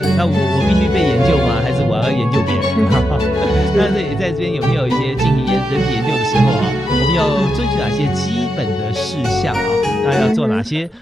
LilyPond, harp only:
\new Staff \with { instrumentName = "Harp" } { \time 2/4 \key fis \minor \tempo 4 = 104 \tuplet 3/2 { fis,8 cis'8 fis'8 a'8 fis'8 cis'8 } | \tuplet 3/2 { cis8 cis'8 gis'8 b'8 gis'8 cis'8 } | \tuplet 3/2 { fis,8 cis'8 fis'8 a'8 fis'8 cis'8 } | \tuplet 3/2 { d8 cis'8 fis'8 a'8 fis'8 cis'8 } |
\tuplet 3/2 { b,8 b8 d'8 b'8 d'8 b8 } | \tuplet 3/2 { c8 a8 ees'8 ges'8 ees'8 a8 } | \tuplet 3/2 { cis8 cis'8 <cis' fis'>8 cis8 b8 <cis' eis'>8 } | \tuplet 3/2 { fis,8 a8 cis'8 fis'8 cis'8 a8 } |
\key fis \major <fis, ais cis' fis'>2 | }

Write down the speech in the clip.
那我我必须被研究吗？还是我要研究别人？哈，那这里在这边有没有一些进行研人体研究的时候哈，我们要遵循哪些基本的事项啊？那要做哪些？